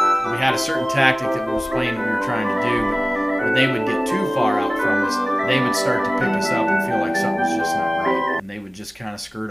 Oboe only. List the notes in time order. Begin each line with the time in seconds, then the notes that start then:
0.01 B4
0.25 B4
0.50 C5
0.74 C5
0.98 C5
1.22 G4
1.47 C5
1.72 E5
1.85 A4
1.97 B4
2.21 C5
2.44 D5
2.57 E5
2.69 D5
2.92 E5
3.15 D5
3.29 E5
3.39 F#5
3.62 E5
3.87 D5
4.09 C5
4.70 A4
4.79 B4
5.03 C5
5.26 D5
5.39 E5
5.51 D5
5.74 E5
5.99 D5
6.09 E5
6.21 F#5
6.45 E5
6.67 F#5
6.90 G5
7.15 A5
7.38 G5
7.59 G5
8.05 B5
8.28 A5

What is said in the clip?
We had a certain tactic that we'll explain that we were trying to do, but when they would get too far out from us, they would start to pick us up and feel like something's just not right, and they would just kind of skirt